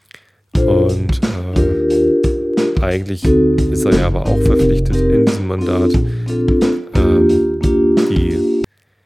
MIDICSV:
0, 0, Header, 1, 4, 480
1, 0, Start_track
1, 0, Tempo, 674157
1, 392, Time_signature, 4, 2, 24, 8
1, 6155, End_track
2, 0, Start_track
2, 0, Title_t, "Vibraphone"
2, 0, Program_c, 0, 11
2, 382, Note_on_c, 0, 62, 59
2, 390, Note_on_c, 0, 65, 58
2, 397, Note_on_c, 0, 69, 54
2, 405, Note_on_c, 0, 72, 65
2, 568, Note_off_c, 0, 62, 0
2, 572, Note_off_c, 0, 65, 0
2, 575, Note_off_c, 0, 69, 0
2, 579, Note_off_c, 0, 72, 0
2, 1094, Note_on_c, 0, 62, 76
2, 1103, Note_on_c, 0, 65, 69
2, 1112, Note_on_c, 0, 67, 70
2, 1122, Note_on_c, 0, 70, 81
2, 1880, Note_off_c, 0, 62, 0
2, 1884, Note_off_c, 0, 65, 0
2, 1889, Note_off_c, 0, 67, 0
2, 1894, Note_off_c, 0, 70, 0
2, 2296, Note_on_c, 0, 60, 77
2, 2304, Note_on_c, 0, 63, 63
2, 2313, Note_on_c, 0, 66, 66
2, 2320, Note_on_c, 0, 69, 86
2, 2784, Note_off_c, 0, 60, 0
2, 2788, Note_off_c, 0, 63, 0
2, 2792, Note_off_c, 0, 66, 0
2, 2796, Note_off_c, 0, 69, 0
2, 3020, Note_on_c, 0, 60, 66
2, 3026, Note_on_c, 0, 63, 62
2, 3036, Note_on_c, 0, 67, 57
2, 3045, Note_on_c, 0, 70, 75
2, 3323, Note_off_c, 0, 60, 0
2, 3326, Note_off_c, 0, 63, 0
2, 3331, Note_off_c, 0, 67, 0
2, 3335, Note_off_c, 0, 70, 0
2, 3498, Note_on_c, 0, 60, 82
2, 3505, Note_on_c, 0, 63, 64
2, 3512, Note_on_c, 0, 67, 71
2, 3522, Note_on_c, 0, 70, 85
2, 3686, Note_off_c, 0, 60, 0
2, 3689, Note_off_c, 0, 63, 0
2, 3693, Note_off_c, 0, 67, 0
2, 3698, Note_off_c, 0, 70, 0
2, 3978, Note_on_c, 0, 60, 70
2, 3986, Note_on_c, 0, 62, 59
2, 3995, Note_on_c, 0, 65, 64
2, 4003, Note_on_c, 0, 69, 73
2, 4166, Note_off_c, 0, 60, 0
2, 4170, Note_off_c, 0, 62, 0
2, 4174, Note_off_c, 0, 65, 0
2, 4178, Note_off_c, 0, 69, 0
2, 4459, Note_on_c, 0, 60, 62
2, 4467, Note_on_c, 0, 62, 56
2, 4475, Note_on_c, 0, 65, 61
2, 4484, Note_on_c, 0, 69, 68
2, 4762, Note_off_c, 0, 60, 0
2, 4766, Note_off_c, 0, 62, 0
2, 4770, Note_off_c, 0, 65, 0
2, 4775, Note_off_c, 0, 69, 0
2, 4940, Note_on_c, 0, 58, 81
2, 4949, Note_on_c, 0, 62, 68
2, 4957, Note_on_c, 0, 65, 70
2, 4965, Note_on_c, 0, 67, 91
2, 5347, Note_off_c, 0, 58, 0
2, 5351, Note_off_c, 0, 62, 0
2, 5355, Note_off_c, 0, 65, 0
2, 5359, Note_off_c, 0, 67, 0
2, 5418, Note_on_c, 0, 58, 70
2, 5427, Note_on_c, 0, 62, 69
2, 5437, Note_on_c, 0, 65, 66
2, 5444, Note_on_c, 0, 67, 77
2, 6106, Note_off_c, 0, 58, 0
2, 6110, Note_off_c, 0, 62, 0
2, 6115, Note_off_c, 0, 65, 0
2, 6118, Note_off_c, 0, 67, 0
2, 6155, End_track
3, 0, Start_track
3, 0, Title_t, "Upright bass"
3, 0, Program_c, 1, 32
3, 392, Note_on_c, 1, 34, 84
3, 757, Note_off_c, 1, 34, 0
3, 1111, Note_on_c, 1, 39, 95
3, 1476, Note_off_c, 1, 39, 0
3, 2310, Note_on_c, 1, 38, 77
3, 2676, Note_off_c, 1, 38, 0
3, 2786, Note_on_c, 1, 30, 91
3, 2971, Note_off_c, 1, 30, 0
3, 3028, Note_on_c, 1, 32, 88
3, 3212, Note_off_c, 1, 32, 0
3, 3268, Note_on_c, 1, 29, 99
3, 3634, Note_off_c, 1, 29, 0
3, 4231, Note_on_c, 1, 34, 84
3, 4596, Note_off_c, 1, 34, 0
3, 4951, Note_on_c, 1, 39, 83
3, 5643, Note_off_c, 1, 39, 0
3, 6155, End_track
4, 0, Start_track
4, 0, Title_t, "Drums"
4, 393, Note_on_c, 9, 36, 93
4, 393, Note_on_c, 9, 42, 69
4, 464, Note_off_c, 9, 36, 0
4, 464, Note_off_c, 9, 42, 0
4, 635, Note_on_c, 9, 42, 66
4, 706, Note_off_c, 9, 42, 0
4, 777, Note_on_c, 9, 36, 82
4, 848, Note_off_c, 9, 36, 0
4, 870, Note_on_c, 9, 42, 85
4, 875, Note_on_c, 9, 38, 88
4, 941, Note_off_c, 9, 42, 0
4, 946, Note_off_c, 9, 38, 0
4, 1111, Note_on_c, 9, 36, 90
4, 1112, Note_on_c, 9, 42, 68
4, 1182, Note_off_c, 9, 36, 0
4, 1183, Note_off_c, 9, 42, 0
4, 1355, Note_on_c, 9, 42, 75
4, 1426, Note_off_c, 9, 42, 0
4, 1591, Note_on_c, 9, 42, 63
4, 1596, Note_on_c, 9, 36, 81
4, 1662, Note_off_c, 9, 42, 0
4, 1667, Note_off_c, 9, 36, 0
4, 1831, Note_on_c, 9, 38, 86
4, 1834, Note_on_c, 9, 42, 79
4, 1903, Note_off_c, 9, 38, 0
4, 1906, Note_off_c, 9, 42, 0
4, 1969, Note_on_c, 9, 36, 84
4, 2041, Note_off_c, 9, 36, 0
4, 2073, Note_on_c, 9, 42, 74
4, 2144, Note_off_c, 9, 42, 0
4, 2311, Note_on_c, 9, 36, 93
4, 2311, Note_on_c, 9, 42, 69
4, 2382, Note_off_c, 9, 36, 0
4, 2382, Note_off_c, 9, 42, 0
4, 2551, Note_on_c, 9, 36, 71
4, 2552, Note_on_c, 9, 42, 68
4, 2623, Note_off_c, 9, 36, 0
4, 2623, Note_off_c, 9, 42, 0
4, 2789, Note_on_c, 9, 42, 91
4, 2794, Note_on_c, 9, 38, 99
4, 2860, Note_off_c, 9, 42, 0
4, 2865, Note_off_c, 9, 38, 0
4, 3033, Note_on_c, 9, 42, 72
4, 3104, Note_off_c, 9, 42, 0
4, 3173, Note_on_c, 9, 36, 86
4, 3244, Note_off_c, 9, 36, 0
4, 3272, Note_on_c, 9, 42, 73
4, 3343, Note_off_c, 9, 42, 0
4, 3511, Note_on_c, 9, 42, 65
4, 3582, Note_off_c, 9, 42, 0
4, 3752, Note_on_c, 9, 38, 95
4, 3755, Note_on_c, 9, 42, 90
4, 3823, Note_off_c, 9, 38, 0
4, 3826, Note_off_c, 9, 42, 0
4, 3994, Note_on_c, 9, 46, 54
4, 4065, Note_off_c, 9, 46, 0
4, 4230, Note_on_c, 9, 42, 70
4, 4231, Note_on_c, 9, 36, 97
4, 4301, Note_off_c, 9, 42, 0
4, 4302, Note_off_c, 9, 36, 0
4, 4469, Note_on_c, 9, 42, 69
4, 4541, Note_off_c, 9, 42, 0
4, 4616, Note_on_c, 9, 36, 82
4, 4687, Note_off_c, 9, 36, 0
4, 4708, Note_on_c, 9, 42, 86
4, 4712, Note_on_c, 9, 38, 91
4, 4779, Note_off_c, 9, 42, 0
4, 4784, Note_off_c, 9, 38, 0
4, 4951, Note_on_c, 9, 36, 95
4, 4951, Note_on_c, 9, 42, 71
4, 5022, Note_off_c, 9, 36, 0
4, 5023, Note_off_c, 9, 42, 0
4, 5193, Note_on_c, 9, 42, 75
4, 5264, Note_off_c, 9, 42, 0
4, 5434, Note_on_c, 9, 42, 64
4, 5438, Note_on_c, 9, 36, 81
4, 5505, Note_off_c, 9, 42, 0
4, 5509, Note_off_c, 9, 36, 0
4, 5675, Note_on_c, 9, 38, 91
4, 5677, Note_on_c, 9, 42, 83
4, 5746, Note_off_c, 9, 38, 0
4, 5749, Note_off_c, 9, 42, 0
4, 5812, Note_on_c, 9, 36, 83
4, 5883, Note_off_c, 9, 36, 0
4, 5912, Note_on_c, 9, 46, 52
4, 5983, Note_off_c, 9, 46, 0
4, 6155, End_track
0, 0, End_of_file